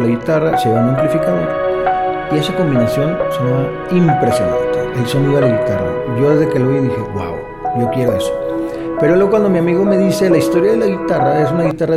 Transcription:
0.09 D#2 D#3 F#4 C#5
0.53 F#5
0.75 E5
0.98 D#5
1.86 F#5
2.75 D#5
3.20 C#5
3.42 B4
3.64 G#2 F#4 B4
4.08 F#5
4.31 D#5
4.52 B4
5.42 G#4 D#5
6.30 B4
7.20 C#2 C#3 E4 B4
7.65 F#5
7.86 E5
8.08 C#5
8.97 E5
9.86 D#5
10.31 C#5
10.54 B4
10.75 F#2
11.20 F#5
11.41 E5
11.65 C#5

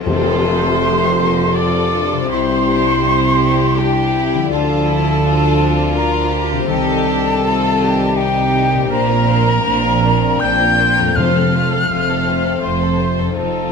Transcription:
Already playing: F3 A4
0.00 C4 F4
0.05 F1 F2 C4 F4 A4 C5 C6, tam-tam
0.44 A3
0.81 A3 G4 C5
1.19 A#3
1.55 C4 F4 A4 D5 D6
1.93 D4
2.13 C3
2.17 G3
2.22 C4
2.26 C2 E4 G4
2.30 C3 G3 E4 C5 C6
2.68 D4
3.04 C4 E4 G4
3.78 D4 G4 G5
4.14 E4
4.34 D3
4.38 F3
4.43 D4
4.51 D2 D3 F3 D4 F4 A4 A5
4.87 E4
5.23 D4 F4
5.59 C4
5.96 D4 F4 A#4 A#5
6.33 G4
6.52 C3
6.57 G3
6.61 C4
6.66 D#3 A4 A5
6.70 C2 C3 D#3 G3 D#4 G4
7.07 D4
7.43 C4 F4 A4
7.81 G4
8.16 D#4 G4 G5
8.73 A#2
8.77 A#3
8.82 C4
8.87 A#1 A#3 D4 A#4
8.91 A#2 C4 D4 C5 A#5
9.09 C4 F4 A#4
9.27 A#3 D4 C5
9.45 C4 F4 A#4
9.63 A#1 A#2 A#3 D4 C5
9.81 C4 F4 A#4
10.00 A#3 D4 C5
10.21 C4 F4 A#4
10.40 A#1 A#2 A#3 D4 C5 G5 G6
10.59 C4 F4 A#4
10.76 A#3 D4 C5
10.95 F2 C4 F4 A#4
11.04 A3
11.08 C4
11.12 A3 F4 C5 F6
11.16 F1 F2 A3 C4 F4 F5
11.33 C4 A4
11.53 A3 F4 C5
11.69 A4
11.73 C4 A4
11.90 F1 F2 A3 F4 C5
12.08 C4 A4
12.26 A3 F4 C5
12.44 C4 A4
12.62 F1 F2 A3 F4 C5 C6
12.80 C4 A4
12.98 A3 F4 C5
13.18 F2 C4 A4
13.24 C4
13.28 D#4
13.33 F2 C4 D#4 F4 A4 A5
13.37 F1 C4 D#4

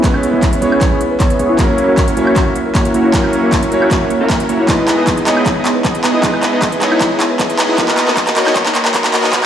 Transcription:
Already playing: G#3 B3 C#4 E4 B4 C#5
0.02 C#2 G#3 B3 C#4 E4 G#4 B4 C#5, kick, clap, closed hi-hat
0.14 E4, high woodblock
0.23 B3, closed hi-hat
0.34 C#2 B3 C#4 E4 G#4 B4 C#5
0.43 B3, kick, clap, closed hi-hat
0.53 B4, closed hi-hat
0.60 C#2 G#3 B3 C#4 E4 G#4 C#5, closed hi-hat
0.72 E4, high woodblock
0.81 B3, kick, clap, closed hi-hat
0.92 C#2 B3 C#4 E4 G#4 C#5
1.01 B3, closed hi-hat
1.11 B4
1.20 C#2 B3 C#4 E4 G#4 C#5, kick, clap, closed hi-hat
1.30 B4, closed hi-hat
1.39 C#2 B3 C#4 E4 G#4 C#5, closed hi-hat
1.50 E4
1.57 F#1 F#3 A#3 C#4 E4 F#4 A#4 C#5, kick, clap, closed hi-hat
1.69 E4
1.78 A#3, closed hi-hat
1.88 F#1 A#3 C#4 E4 F#4 A#4 C#5
1.98 kick, clap, closed hi-hat
2.08 A#4, closed hi-hat
2.15 F#1 F#3 A#3 C#4 E4 F#4 C#5, closed hi-hat
2.27 E4, high woodblock
2.36 kick, clap, closed hi-hat
2.47 F#1 A#3 C#4 E4 F#4 C#5
2.56 A#3, closed hi-hat
2.66 A#4
2.75 A#3 C#4 E4 F#4 C#5, kick, clap, closed hi-hat
2.85 A#4, closed hi-hat
2.94 F#1 A#3 C#4 E4 F#4 C#5, closed hi-hat
3.05 E4
3.12 F#3 A#3 C#4 E4 F#4 C#5, kick, clap, closed hi-hat
3.16 A#4
3.24 E4, high woodblock
3.33 A#3, closed hi-hat
3.43 F#1 A#3 C#4 E4 F#4 A#4 C#5
3.52 A#3, kick, clap, closed hi-hat
3.63 A#4, closed hi-hat
3.70 F#1 F#3 A#3 C#4 E4 F#4 C#5, closed hi-hat
3.74 C#5
3.82 E4, high woodblock
3.91 A#3, kick, clap, closed hi-hat
4.01 F#1 A#3 C#4 E4 F#4 C#5
4.10 A#3, closed hi-hat
4.21 F#1 A#3 C#4 E4 F#4 A#4
4.30 A#3, kick, clap, closed hi-hat
4.40 A#4, closed hi-hat
4.49 F#1 A#3 C#4 E4 F#4 C#5, closed hi-hat
4.60 E4
4.66 G#3 B3 D#4 E4 G#4 D#5, kick, clap, closed hi-hat, riser
4.70 B4
4.79 E4
4.88 B3, clap, closed hi-hat
4.98 E1 B3 D#4 E4 G#4 B4 D#5
5.07 B3, kick, clap, closed hi-hat
5.17 B4, closed hi-hat
5.25 E1 G#3 B3 D#4 E4 G#4 C#5 D#5, clap, closed hi-hat
5.37 E4, high woodblock
5.46 B3, kick, clap, closed hi-hat
5.56 B3 D#4 E4 G#4 D#5
5.65 B3, clap, closed hi-hat
5.76 B4
5.85 B3 D#4 E4 G#4 D#5, kick, clap, closed hi-hat
5.95 B4, closed hi-hat
6.04 E1 B3 D#4 E4 G#4 D#5, clap, closed hi-hat
6.14 E4
6.21 G#3 B3 D#4 E4 G#4 B4 D#5, kick, clap, closed hi-hat
6.34 E4, high woodblock
6.43 B3, clap, closed hi-hat
6.53 E1 B3 D#4 E4 G#4 B4 D#5
6.62 B3, kick, clap, closed hi-hat
6.72 B4, closed hi-hat
6.79 E1 G#3 B3 D#4 E4 G#4 D#5, clap, closed hi-hat
6.83 C#5
6.92 E4, high woodblock
7.01 B3, kick, clap, closed hi-hat
7.11 E1 B3 D#4 E4 G#4 D#5
7.20 B3, clap, closed hi-hat
7.30 B4
7.39 B3 D#4 E4 G#4 D#5, kick, clap, closed hi-hat
7.50 B4, closed hi-hat
7.59 E2 B3 D#4 E4 G#4 D#5, clap, closed hi-hat
7.69 E4
7.76 A#3 B3 D#4 F#4 A#4 B4 D#5, kick, clap, closed hi-hat
7.88 D#4, clap
7.97 A#3, clap, closed hi-hat
8.08 B1 B3 D#4 F#4 A#4 D#5, clap
8.17 A#3, kick, clap, closed hi-hat
8.27 A#4, clap, closed hi-hat
8.34 B1 A#3 B3 D#4 F#4 A#4 C#5 D#5, clap, closed hi-hat
8.47 D#4, clap, high woodblock
8.56 A#3, kick, clap, closed hi-hat
8.66 B1 B3 D#4 F#4 A#4 D#5, clap
8.75 A#3, clap, closed hi-hat
8.85 A#4, clap
8.94 B1 B3 D#4 F#4 A#4 D#5, kick, clap, closed hi-hat
9.04 A#4, clap, closed hi-hat
9.14 B1 A#3 B3 D#4 F#4 A#4 D#5, clap, closed hi-hat
9.24 D#4, clap
9.31 B3 D#4 F#4 A#4 D#5, kick, clap, closed hi-hat
9.35 B4

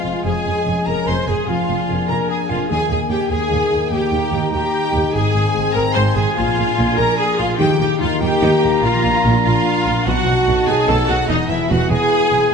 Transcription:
Already playing: F3 G#3 C4 F4 C5 F5 G#5
0.04 F1 F2 G#4
0.15 C4
0.23 F1 F2 F3 C#4 G#4 G#5
0.36 G#3
0.45 F1 F2 C#4
0.57 G#4
0.65 F1 F2 C#4
0.77 C#5
0.86 F1 F2 A#4 G#5 A#5
0.98 C#5
1.07 F1 F2 C5 C6
1.18 C#5
1.26 F1 F2 G#4 G#5
1.39 C#4
1.47 F1 F2 F3 A#3 D4 F4 F5
1.59 A#3
1.69 F1 F2 D4
1.79 G#4
1.88 F1 F2 A#4
2.00 D5
2.08 F1 F2 A#4 G#5 A#5
2.29 G#4 G#5
2.40 D5
2.48 F1 F2 F4 A#4 F5
2.60 D4
2.69 D#2 D#3 D#4 G#4 G#5
2.79 A#3
2.89 D#2 D#4 G#4 G#5
3.01 G#4
3.09 D#2 G4 A#4 G5
3.20 D#5
3.30 D#2 G#4 G#5
3.40 A#5
3.50 D#2
3.61 D#5
3.71 D#2 A#4
3.81 D#4
3.90 D#2 D#3 G4 G5 A#5
4.01 A#3
4.12 D#2 D#4
4.22 A#4
4.32 D#2 D#4
4.43 D#5
4.50 D#2 G4 G5
4.54 D#2
4.63 D#5
4.73 A#5
4.84 D#5
4.93 D#2 A#4
5.05 D#4
5.11 G#2 C4 G#4 G#5
5.15 G#1 G#2 G#5
5.25 D#3
5.34 G#1 G#2 C4
5.45 D#4
5.54 G#1 G#2 G#4
5.65 C5
5.73 G#1 G#2 A#4 D#5 A#5
5.86 G#5
5.94 G#1 G#2 C5 D#5 C6
6.06 C5
6.15 G#1 G#2 G#4 G#5
6.27 C4
6.35 A#1 A#2 A#3 D4 F4 F5
6.47 F3
6.57 A#1 A#2 A#3
6.67 D4
6.77 A#1 A#2 G#4
6.96 A#1 A#2 A#4 D5 A#5
7.08 G#5
7.17 G#4 D5 G#5
7.28 A#4
7.38 A#1 A#2 F4 G#4 F5
7.49 A#3
7.57 D#2 D#3 D#4 G4 G5 A#5
7.69 A#3
7.78 D#2 D#3 D#4 G4 G5
7.89 A#4
7.99 D#2 D#3 D#4 F4 F5
8.10 D#5
8.20 D#2 D#3 G4 G5 A#5
8.30 D#5
8.42 D#2 D#3
8.51 D#5
8.63 D#2 D#3
8.73 D#4
8.82 A#1 A#2 D4 F4 F5
8.93 F3
9.03 A#1 A#2 D4
9.14 F4
9.24 A#1 A#2 A#4
9.44 A#1 A#2 F4 F5
9.65 F5
9.76 D5
9.85 A#1 A#2
9.96 D4
10.05 B1 B2 F#3 D#4 F#4 F#5 A5
10.17 F#3
10.26 B1 B2 B3
10.37 D#4
10.46 B1 B2 A4
10.58 B4
10.67 B1 B2 G#4 D#5 G#5
10.78 A5
10.88 B1 B2 A4 A5
11.07 B1 B2 F#4 A4 F#5
11.19 B3
11.28 E1 E2 E3 B3 D#4 E4 D#5 G#5
11.48 E1 E2 E4 E5
11.60 G#4
11.69 E1 E2 F#4 B4 F#5
11.81 E5
11.90 E1 E2 G#4 G#5
12.01 B5
12.22 E5
12.31 E1 E2 B4
12.43 E4

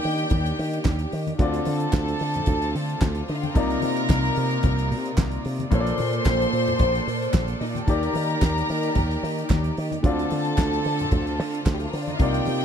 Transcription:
Already playing: D#3 A#3 D4 G4 D5 G5
0.03 D#3, open hi-hat
0.18 closed hi-hat
0.30 D#2, kick, closed hi-hat, muted conga, low conga
0.46 closed hi-hat
0.59 D#3, open hi-hat
0.73 closed hi-hat
0.84 D#2, kick, snare, clap, closed hi-hat, high conga
0.99 closed hi-hat
1.12 D#3, open hi-hat
1.27 closed hi-hat, high conga
1.39 D2 D3 A3 C4 F4 A4 D5 A5, kick, closed hi-hat, muted conga
1.54 closed hi-hat
1.65 D3, open hi-hat, muted conga
1.80 closed hi-hat
1.93 D2, kick, snare, clap, closed hi-hat, high conga
2.08 closed hi-hat
2.19 D3, open hi-hat
2.34 closed hi-hat, low conga
2.46 D2, kick, closed hi-hat, muted conga, low conga
2.62 closed hi-hat
2.75 D3, open hi-hat
2.90 closed hi-hat
3.01 D2, kick, snare, clap, closed hi-hat, high conga
3.15 closed hi-hat
3.28 D3 D#4 D#5, open hi-hat
3.35 F4 F5
3.43 G4 G5, closed hi-hat, high conga
3.49 A4 A5
3.54 C2 C3 A#3 D#4 F4 A#4 D5 A#5, kick, closed hi-hat, muted conga
3.70 closed hi-hat
3.82 C3, open hi-hat, muted conga
3.97 closed hi-hat
4.09 C2, kick, snare, clap, closed hi-hat, high conga
4.25 closed hi-hat
4.36 C3, open hi-hat
4.51 closed hi-hat
4.63 C2, kick, closed hi-hat, muted conga, low conga
4.79 closed hi-hat
4.91 C3, open hi-hat, muted conga
5.06 closed hi-hat
5.17 C2, kick, snare, clap, closed hi-hat, high conga
5.31 closed hi-hat
5.45 C3, open hi-hat
5.59 closed hi-hat, high conga
5.71 A#1 A#2 A#3 A4 C5 C#5 C6, kick, closed hi-hat, muted conga
5.80 D5
5.87 closed hi-hat
5.98 A#2, open hi-hat, muted conga
6.13 closed hi-hat
6.26 A#1, kick, snare, clap, closed hi-hat, high conga
6.42 closed hi-hat
6.53 A#2, open hi-hat
6.67 closed hi-hat, low conga
6.79 A#1, kick, closed hi-hat, muted conga, low conga
6.95 closed hi-hat
7.07 A#2, open hi-hat, muted conga
7.22 closed hi-hat
7.33 A#1, kick, snare, clap, closed hi-hat, high conga
7.48 closed hi-hat
7.61 A#2 D#4 D#5, open hi-hat
7.68 F4 F5
7.75 G4 G5, closed hi-hat, high conga
7.81 A4 A5
7.87 D#2 D#3 A#3 G4 A#4 D5 A#5, kick, closed hi-hat, muted conga
8.03 closed hi-hat
8.14 D#3, open hi-hat, muted conga
8.29 closed hi-hat
8.41 D#2, kick, snare, clap, closed hi-hat, high conga
8.58 closed hi-hat
8.69 D#3, open hi-hat
8.83 closed hi-hat
8.95 D#2, kick, closed hi-hat, muted conga, low conga
9.11 closed hi-hat
9.23 D#3, open hi-hat, muted conga
9.39 closed hi-hat
9.50 D#2, kick, snare, clap, closed hi-hat, high conga
9.64 closed hi-hat
9.77 D#3, open hi-hat
9.92 closed hi-hat, high conga
10.03 D2 D3 A3 C4 F4 A4 D5 A5, kick, closed hi-hat, muted conga
10.19 closed hi-hat
10.30 D3, open hi-hat, muted conga
10.45 closed hi-hat
10.58 D2, kick, snare, clap, closed hi-hat, high conga
10.73 closed hi-hat
10.84 D3, open hi-hat
10.99 closed hi-hat, low conga
11.11 D2, kick, closed hi-hat, muted conga, low conga
11.27 closed hi-hat
11.40 D3, open hi-hat
11.55 closed hi-hat
11.66 D2, kick, snare, clap, closed hi-hat, high conga
11.73 G3 G4
11.80 A3 A4, closed hi-hat
11.87 A#3 A#4
11.93 D3 C4 C5, open hi-hat
12.01 D4 D5
12.07 D#4 D#5, closed hi-hat, high conga
12.15 C3 F4 F5
12.19 C2 C3 A#3 D#4 F4 G4 D5 G5, kick, closed hi-hat, muted conga
12.34 closed hi-hat
12.46 C3, open hi-hat, muted conga
12.61 closed hi-hat

